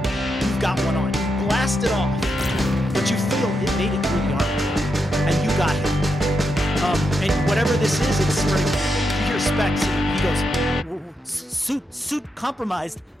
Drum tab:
CC |x-----------------------|------------------------|------------------------|------------------------|
RD |----x---x---x---x---x---|x---x---x---x---x---x---|------------------------|------------------------|
SD |o---o---o---o---o---o---|o---o---o---o---o---o---|o-o-o-o-o-o-o-o-o-o-o-o-|o-o-o-o-o-o-o-oooooooooo|
BD |o-----------------------|o-----------------------|o-----------------------|o-------o---------------|

CC |x-----------------------|
RD |----x---x---x---x---x---|
SD |------------o-----------|
BD |o-----------------------|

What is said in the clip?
you've got one on. You blast it off, but you feel it made it through the armor, and you got hit. Um, and whatever this is, it's spreading through your veins. You hear Specs, and he goes, "W- w- "Suit, suit compromised.